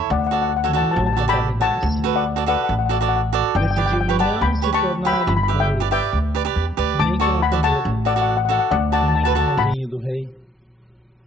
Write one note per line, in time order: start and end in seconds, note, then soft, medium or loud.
0.00 0.10 A4 medium
0.00 0.11 C#5 medium
0.10 0.82 D2 loud
0.10 0.18 D5 medium
0.10 0.18 F#5 medium
0.19 0.25 F#5 medium
0.26 0.33 F#5 medium
0.31 0.51 F#4 medium
0.31 0.51 A4 medium
0.31 0.52 D5 medium
0.31 0.41 F#5 medium
0.42 0.48 F#5 medium
0.49 0.55 F#5 medium
0.57 0.63 F#5 medium
0.64 0.70 F#4 medium
0.64 0.71 A4 medium
0.64 0.71 C#5 medium
0.64 0.71 F#5 medium
0.73 1.00 F#4 medium
0.73 1.01 A4 medium
0.73 1.01 D5 medium
0.73 0.83 F#5 medium
0.73 0.83 A5 medium
0.84 0.90 A5 medium
0.91 0.97 A5 medium
0.96 1.68 A1 loud
0.96 1.05 A5 medium
1.07 1.12 A5 medium
1.13 1.24 F#4 medium
1.13 1.21 A5 medium
1.17 1.24 A4 medium
1.17 1.25 D5 medium
1.28 1.48 F#4 medium
1.28 1.48 A4 medium
1.28 1.49 D5 medium
1.28 1.59 G5 medium
1.28 1.62 B5 loud
1.61 1.87 F#4 medium
1.61 1.87 A4 medium
1.61 1.88 C#5 medium
1.61 2.12 F#5 medium
1.61 2.12 A5 loud
1.83 2.54 D2 loud
2.04 2.23 F#4 medium
2.04 2.24 A4 medium
2.04 2.24 B4 medium
2.16 2.45 D5 medium
2.16 2.47 F#5 medium
2.36 2.43 F#4 medium
2.36 2.43 A4 medium
2.36 2.44 D5 medium
2.46 2.73 F#4 medium
2.46 2.73 A4 medium
2.46 2.73 B4 medium
2.46 2.55 D5 medium
2.46 2.55 F#5 medium
2.56 2.62 F#5 medium
2.64 2.69 F#5 medium
2.69 3.41 A1 loud
2.69 2.77 F#5 medium
2.79 2.84 F#5 medium
2.86 2.96 F#4 medium
2.86 2.92 F#5 medium
2.90 2.97 A4 medium
2.90 2.97 D5 medium
2.90 3.00 F#5 medium
3.01 3.20 F#4 medium
3.01 3.21 A4 medium
3.01 3.21 D5 medium
3.01 3.08 F#5 medium
3.09 3.15 F#5 medium
3.16 3.23 F#5 medium
3.33 3.54 F#4 medium
3.33 3.55 A4 medium
3.33 3.55 D5 medium
3.55 4.27 G1 loud
3.55 3.63 D5 medium
3.55 3.62 G5 medium
3.64 3.69 G5 medium
3.71 3.78 G5 medium
3.76 3.96 G4 medium
3.76 3.96 B4 medium
3.76 3.96 D5 medium
3.76 3.85 G5 medium
3.86 3.92 G5 medium
3.93 3.99 G5 medium
4.01 4.07 G5 medium
4.08 4.15 G4 medium
4.08 4.15 B4 medium
4.08 4.16 C#5 medium
4.08 4.16 G5 medium
4.19 4.45 G4 medium
4.19 4.45 B4 medium
4.19 4.46 D5 medium
4.19 4.40 F#5 medium
4.19 4.42 A5 medium
4.41 5.13 D2 loud
4.41 4.72 G5 medium
4.41 4.75 B5 loud
4.62 4.69 G4 medium
4.62 4.69 B4 medium
4.62 4.70 C#5 medium
4.73 4.92 G4 medium
4.73 4.93 B4 medium
4.73 4.93 C#5 medium
4.73 5.04 A5 medium
4.73 5.07 C#6 loud
5.05 5.31 G4 medium
5.05 5.32 B4 medium
5.05 5.32 E5 medium
5.05 5.13 G5 medium
5.05 5.12 B5 loud
5.13 5.20 B5 medium
5.21 5.28 B5 medium
5.27 5.99 G1 loud
5.27 5.35 B5 medium
5.37 5.42 B5 medium
5.43 5.51 B5 medium
5.48 5.68 G4 medium
5.48 5.68 B4 medium
5.48 5.68 E5 medium
5.60 5.90 E5 medium
5.60 5.91 G5 medium
5.80 5.87 G4 medium
5.80 5.87 B4 medium
5.80 5.88 D5 medium
5.91 6.17 G4 medium
5.91 6.17 B4 medium
5.91 6.18 D5 medium
5.91 6.74 E5 medium
5.91 6.74 G5 loud
6.13 6.49 D2 medium
6.35 6.41 G4 medium
6.35 6.42 B4 medium
6.35 6.42 D5 medium
6.45 6.64 G4 medium
6.45 6.65 B4 medium
6.45 6.65 D5 medium
6.56 6.75 E2 medium
6.77 6.97 D2 medium
6.77 6.99 G4 medium
6.77 6.99 B4 medium
6.77 7.00 D5 loud
6.99 7.71 D2 loud
6.99 7.19 A5 medium
6.99 7.22 D6 loud
7.20 7.40 F#4 medium
7.20 7.40 A4 medium
7.20 7.41 D5 medium
7.20 7.41 A5 medium
7.20 7.43 C#6 loud
7.42 7.63 F#5 medium
7.42 7.65 B5 loud
7.52 7.59 F#4 medium
7.52 7.59 A4 medium
7.52 7.60 D5 medium
7.63 7.89 F#4 medium
7.63 7.90 A4 medium
7.63 7.90 C#5 medium
7.63 8.04 F#5 medium
7.63 8.08 A5 medium
7.85 8.57 A1 loud
8.05 8.13 F#4 medium
8.05 8.13 A4 medium
8.05 8.14 D5 medium
8.05 8.14 F#5 medium
8.15 8.36 F#4 medium
8.15 8.37 A4 medium
8.15 8.37 D5 medium
8.15 8.20 F#5 medium
8.22 8.28 F#5 medium
8.29 8.36 F#5 medium
8.37 8.44 F#5 medium
8.45 8.75 F#4 medium
8.45 8.50 F#5 medium
8.49 8.76 A4 medium
8.49 8.76 D5 medium
8.49 8.58 F#5 medium
8.59 8.66 F#5 medium
8.71 9.43 D2 loud
8.71 8.92 D5 medium
8.71 8.92 F#5 medium
8.92 9.12 F#4 medium
8.92 9.12 A4 medium
8.92 9.13 D5 medium
8.92 9.00 F#5 medium
8.92 8.99 A5 loud
9.00 9.07 A5 medium
9.08 9.14 A5 medium
9.15 9.22 A5 medium
9.24 9.32 F#4 medium
9.24 9.32 A4 medium
9.24 9.32 B4 medium
9.24 9.31 A5 medium
9.32 9.62 F#4 medium
9.32 9.62 A4 medium
9.32 9.38 A5 medium
9.36 9.62 D5 medium
9.36 9.47 A5 medium
9.48 9.55 A5 medium
9.57 9.74 A1 loud
9.57 9.74 F#5 medium
9.57 9.74 B5 loud